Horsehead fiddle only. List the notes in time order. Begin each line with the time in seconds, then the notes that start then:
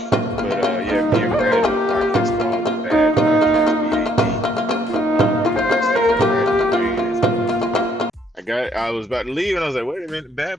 0.90 D#4
1.15 F4
1.34 D#5
1.40 C5
1.52 A#4
1.66 G4
2.16 F4
2.91 D#4
3.18 D#4
4.89 F4
4.94 D#4
5.45 F4
5.56 C5
5.95 A#4
6.22 G4
6.74 F4
6.98 F4